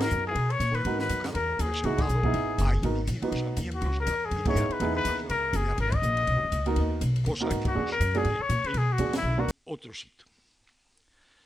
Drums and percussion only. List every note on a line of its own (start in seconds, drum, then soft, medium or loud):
0.00 snare medium
0.00 ride medium
0.10 hi-hat pedal medium
0.35 kick soft
0.35 ride medium
0.50 ride soft
0.60 kick soft
0.60 hi-hat pedal medium
0.60 ride medium
0.75 ride soft
0.85 kick soft
0.85 ride medium
0.99 snare soft
1.09 kick soft
1.09 hi-hat pedal medium
1.09 ride medium
1.24 snare soft
1.24 ride soft
1.35 kick soft
1.35 ride medium
1.59 kick soft
1.59 hi-hat pedal medium
1.59 ride medium
1.74 ride soft
1.84 kick soft
1.84 ride medium
1.98 kick medium
1.98 ride medium
2.09 hi-hat pedal soft
2.23 kick medium
2.34 kick soft
2.34 ride medium
2.58 kick soft
2.58 hi-hat pedal soft
2.58 ride medium
2.83 kick soft
2.83 ride medium
3.07 kick soft
3.07 hi-hat pedal medium
3.07 ride medium
3.22 ride soft
3.32 kick soft
3.32 ride medium
3.57 kick soft
3.57 hi-hat pedal soft
3.57 ride medium
3.71 ride soft
3.82 kick soft
3.82 ride medium
4.07 kick soft
4.07 hi-hat pedal medium
4.07 ride medium
4.31 kick soft
4.31 ride medium
4.45 kick medium
4.45 ride medium
4.56 hi-hat pedal medium
4.71 ride soft
4.80 kick soft
4.80 ride medium
5.05 kick soft
5.05 hi-hat pedal medium
5.05 ride medium
5.29 kick soft
5.29 ride medium
5.53 kick soft
5.53 hi-hat pedal medium
5.53 ride medium
5.78 kick soft
5.78 ride medium
5.92 kick medium
5.92 ride medium
6.03 hi-hat pedal medium
6.17 ride soft
6.27 kick soft
6.27 ride soft
6.52 kick soft
6.52 hi-hat pedal medium
6.52 ride medium
6.66 ride soft
6.76 kick soft
6.76 ride medium
7.01 kick soft
7.01 hi-hat pedal medium
7.01 ride medium
7.16 ride soft
7.26 kick soft
7.26 ride medium
7.51 kick soft
7.51 hi-hat pedal medium
7.51 ride medium
7.65 kick medium
7.65 ride medium
8.00 kick soft
8.00 hi-hat pedal medium
8.00 ride medium
8.15 ride soft
8.25 kick soft
8.25 ride soft
8.50 kick soft
8.50 hi-hat pedal soft
8.50 ride medium
8.64 ride soft
8.74 kick soft
8.74 ride medium
8.98 kick soft
8.98 hi-hat pedal soft
8.98 ride medium
9.13 snare medium
9.13 ride medium